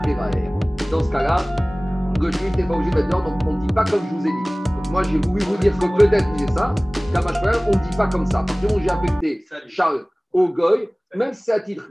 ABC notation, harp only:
X:1
M:4/4
L:1/8
Q:1/4=156
K:F#m
V:1 name="Harp"
G,4 G,2 ^e ^E | F,4 F,2 a D | F,4 F,2 b D | F,4 F,2 a F |
G,4 G,2 ^e ^E | F,4 F,2 a D |]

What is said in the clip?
dans ce cas-là, le juif n'est pas obligé de mettre dehors, donc on ne dit pas comme je vous ai dit. Donc moi, j'ai voulu vous dire que peut-être c'est ça. Kamash on ne dit pas comme ça. À partir du moment où j'ai affecté Charles au Goy, même si c'est à titre